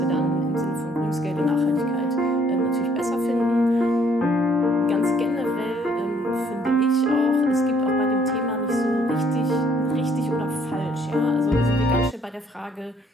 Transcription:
Already playing: D#3 A#3 C4
0.13 D#3
0.54 A#3
0.96 D#3
1.37 A#3 D4
1.77 A#3 C4
2.18 F4
2.58 A#3
2.98 A#3 F4
3.40 A#3
3.81 F4
4.21 F3 D4
4.62 A#3
5.03 F4
5.44 A#3
5.85 F4
6.25 A#3
6.65 C4
7.06 D4 G#4
7.46 C4
7.88 G#4
8.28 C4
8.69 A#3 G#4
9.09 D#3 C4
9.50 A#3
9.91 D#3
10.31 A#3
10.72 D#3
11.12 A#3 D4
11.52 A#1 A#3 C4 F4 D5 A#5
11.94 F4

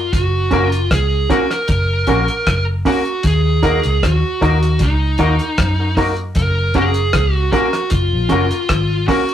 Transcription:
Already playing: F4
0.13 F#1 F#4, kick, closed hi-hat
0.51 F#1 A#3 C#4 F#4 A#4, kick, closed hi-hat
0.68 F4, closed hi-hat
0.91 C#2 G#4, kick, cross-stick, closed hi-hat
1.30 A#3 C#4 F#4 A#4, kick, closed hi-hat
1.51 F#4 A#4, cross-stick, closed hi-hat
1.68 F#1, kick, closed hi-hat
2.07 A#1 A#3 C#4 F#4 A#4, kick, closed hi-hat
2.28 F#4 A#4, closed hi-hat
2.47 F#1, kick, cross-stick, closed hi-hat
2.85 A#3 C#4 F#4 A#4, kick, open hi-hat
3.05 closed hi-hat
3.23 D#2 G#4, kick, closed hi-hat
3.63 A#3 D#4 F#4 A#4, kick, closed hi-hat
3.83 C#2, closed hi-hat
4.03 D#2 F#4, kick, cross-stick, closed hi-hat
4.41 D#2 A#3 D#4 F#4 A#4, kick, closed hi-hat
4.63 F#4 A#4, closed hi-hat
4.79 C#2 D#4, kick, closed hi-hat
5.18 D#2 A#3 D#4 F#4 A#4, kick, closed hi-hat
5.39 F#4 A#4, closed hi-hat
5.58 F#2, kick, cross-stick, closed hi-hat
5.79 F#4 A#4
5.97 A#3 D#4 F#4 A#4, kick, cross-stick, open hi-hat
6.17 closed hi-hat
6.35 F#1 A#4, kick, closed hi-hat
6.74 F#1 A#3 C#4 F#4 G#4 A#4, kick, closed hi-hat
6.94 closed hi-hat
7.13 C#2, kick, cross-stick, closed hi-hat
7.34 F#4
7.52 A#3 C#4 F#4 A#4, kick, closed hi-hat
7.73 F#4 A#4, cross-stick, closed hi-hat
7.90 F#1 F4, kick, closed hi-hat
8.13 A#1
8.29 F#1 A#3 C#4 F#4 A#4, kick, closed hi-hat
8.51 F#4 A#4, closed hi-hat
8.69 G#1, kick, cross-stick, closed hi-hat
9.08 A#3 C#4 F#4 A#4, kick, cross-stick, open hi-hat
9.29 closed hi-hat

